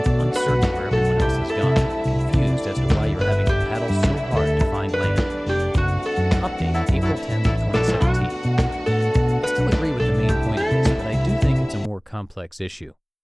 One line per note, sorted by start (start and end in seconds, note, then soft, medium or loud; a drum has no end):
0.00 5.71 D3 medium
0.00 1.18 F#3 medium
0.00 3.15 A3 medium
0.00 1.18 B3 medium
0.00 0.31 D4 medium
0.00 1.17 F#4 medium
0.00 0.35 A4 medium
0.00 0.31 D5 loud
0.00 shaker medium
0.05 0.27 B2 loud
0.05 kick loud
0.05 closed hi-hat medium
0.19 shaker medium
0.34 1.18 F#4 medium
0.34 0.92 B4 loud
0.34 1.18 F#5 medium
0.34 open hi-hat medium
0.48 0.59 B1 medium
0.48 closed hi-hat soft
0.48 shaker medium
0.61 kick loud
0.61 snare loud
0.61 clap medium
0.61 closed hi-hat medium
0.61 shaker medium
0.75 shaker soft
0.91 1.20 B1 medium
0.91 1.21 A4 loud
0.91 open hi-hat medium
1.05 closed hi-hat soft
1.05 shaker medium
1.19 1.40 C2 loud
1.19 3.17 G3 medium
1.19 3.17 C4 medium
1.19 3.16 E4 medium
1.19 2.31 E4 medium
1.19 1.50 G4 medium
1.19 2.31 E5 medium
1.19 kick loud
1.19 closed hi-hat medium
1.19 shaker medium
1.33 shaker soft
1.48 2.02 A4 medium
1.48 open hi-hat medium
1.48 shaker medium
1.61 1.83 C3 medium
1.61 closed hi-hat soft
1.61 shaker medium
1.76 kick loud
1.76 snare loud
1.76 clap loud
1.76 closed hi-hat medium
1.76 shaker medium
1.90 shaker soft
2.04 2.26 C2 medium
2.04 open hi-hat medium
2.04 shaker medium
2.19 closed hi-hat soft
2.19 shaker medium
2.32 2.54 C3 loud
2.32 3.17 D4 medium
2.32 3.17 D5 medium
2.32 kick loud
2.32 closed hi-hat medium
2.32 shaker medium
2.47 shaker medium
2.62 open hi-hat medium
2.76 2.91 C2 medium
2.76 closed hi-hat medium
2.76 shaker medium
2.89 3.11 D2 medium
2.89 kick loud
2.89 snare loud
2.89 clap medium
2.89 closed hi-hat medium
2.89 shaker medium
3.03 shaker soft
3.18 3.61 G1 medium
3.18 5.72 G3 medium
3.18 5.72 B3 medium
3.18 10.24 D4 medium
3.18 4.86 E4 medium
3.18 3.49 B4 loud
3.18 4.86 E5 medium
3.18 open hi-hat medium
3.32 closed hi-hat soft
3.32 shaker medium
3.46 4.36 G4 loud
3.46 kick loud
3.46 closed hi-hat medium
3.46 shaker medium
3.61 shaker medium
3.75 open hi-hat medium
3.75 shaker medium
3.88 4.11 G2 loud
3.88 closed hi-hat medium
3.88 shaker medium
4.04 kick loud
4.04 snare loud
4.04 clap medium
4.04 closed hi-hat medium
4.04 shaker medium
4.17 shaker medium
4.31 4.61 D2 loud
4.31 open hi-hat medium
4.31 shaker soft
4.37 4.87 A4 medium
4.46 closed hi-hat soft
4.46 shaker medium
4.59 4.82 G2 loud
4.59 kick loud
4.59 closed hi-hat medium
4.59 shaker medium
4.74 shaker medium
4.89 5.73 D4 medium
4.89 5.73 D5 medium
4.89 open hi-hat medium
4.94 5.50 B4 loud
5.03 5.14 G1 medium
5.03 closed hi-hat medium
5.03 shaker medium
5.16 kick loud
5.16 snare loud
5.16 clap medium
5.16 closed hi-hat medium
5.16 shaker medium
5.30 shaker soft
5.46 5.67 F1 medium
5.46 5.77 G4 medium
5.46 snare soft
5.46 open hi-hat medium
5.59 closed hi-hat soft
5.59 shaker medium
5.74 5.95 F#1 loud
5.74 7.99 E3 medium
5.74 7.99 A3 medium
5.74 7.99 C4 medium
5.74 6.86 F#4 medium
5.74 6.05 F#4 medium
5.74 6.85 F#5 medium
5.74 kick loud
5.74 closed hi-hat medium
5.74 shaker medium
5.88 shaker medium
6.02 6.57 A4 medium
6.02 open hi-hat medium
6.02 shaker medium
6.16 6.38 F#2 medium
6.16 closed hi-hat medium
6.16 shaker medium
6.31 kick loud
6.31 snare loud
6.31 clap medium
6.31 closed hi-hat medium
6.31 shaker medium
6.44 shaker medium
6.58 6.80 E2 loud
6.58 open hi-hat medium
6.58 shaker soft
6.74 6.83 F#3 loud
6.74 6.83 E4 medium
6.74 6.83 A4 loud
6.74 closed hi-hat medium
6.74 shaker medium
6.86 7.09 F#2 loud
6.86 8.00 E4 medium
6.86 8.00 E5 medium
6.86 kick loud
6.86 closed hi-hat medium
6.86 shaker loud
7.01 7.12 F#3 loud
7.01 7.11 E4 loud
7.01 7.11 A4 loud
7.01 shaker medium
7.16 open hi-hat medium
7.16 shaker medium
7.30 7.41 A2 medium
7.30 closed hi-hat medium
7.30 shaker soft
7.44 7.65 A1 medium
7.44 7.54 F#3 medium
7.44 7.54 E4 medium
7.44 7.54 A4 medium
7.44 kick loud
7.44 snare medium
7.44 shaker medium
7.58 shaker soft
7.73 7.94 A#1 medium
7.73 8.10 F#3 loud
7.73 8.10 D4 medium
7.73 8.10 A4 loud
7.73 8.03 A4 medium
7.73 snare medium
7.73 shaker medium
7.87 snare loud
7.87 shaker medium
8.00 8.22 B1 loud
8.00 11.86 D3 medium
8.00 11.86 A3 medium
8.00 10.26 B3 medium
8.00 8.89 F#4 medium
8.00 9.69 F#4 medium
8.00 9.69 F#5 loud
8.00 kick loud
8.00 closed hi-hat medium
8.00 shaker medium
8.15 shaker medium
8.30 open hi-hat medium
8.30 shaker medium
8.43 8.65 B2 loud
8.43 closed hi-hat medium
8.43 shaker medium
8.58 kick loud
8.58 snare loud
8.58 clap medium
8.58 closed hi-hat medium
8.58 shaker medium
8.72 shaker soft
8.86 9.08 A2 loud
8.86 9.43 A4 medium
8.86 open hi-hat medium
8.86 shaker medium
9.00 closed hi-hat soft
9.00 shaker medium
9.14 9.36 B2 loud
9.14 kick loud
9.14 closed hi-hat medium
9.14 shaker medium
9.28 shaker medium
9.43 9.99 B4 loud
9.43 open hi-hat medium
9.58 9.68 B1 medium
9.58 closed hi-hat medium
9.58 shaker soft
9.71 10.28 D4 medium
9.71 10.28 D5 medium
9.71 kick loud
9.71 snare loud
9.71 clap medium
9.71 closed hi-hat medium
9.71 shaker medium
9.85 shaker soft
10.00 10.29 B1 medium
10.00 10.29 A4 loud
10.00 snare soft
10.00 open hi-hat medium
10.14 closed hi-hat soft
10.14 shaker medium
10.29 10.49 C2 loud
10.29 11.86 G3 medium
10.29 11.86 C4 medium
10.29 11.86 E4 medium
10.29 10.58 G4 medium
10.29 11.86 E5 loud
10.29 kick loud
10.29 closed hi-hat medium
10.29 shaker medium
10.43 shaker medium
10.57 11.09 A4 loud
10.57 open hi-hat medium
10.57 shaker medium
10.71 10.92 C3 loud
10.71 closed hi-hat medium
10.71 shaker soft
10.86 kick loud
10.86 snare loud
10.86 clap medium
10.86 closed hi-hat medium
10.86 shaker medium
10.99 shaker medium
11.12 11.34 C2 loud
11.12 open hi-hat medium
11.12 shaker medium
11.27 closed hi-hat soft
11.27 shaker medium
11.41 11.63 C3 loud
11.41 kick loud
11.41 closed hi-hat medium
11.41 shaker loud
11.56 shaker medium
11.70 open hi-hat medium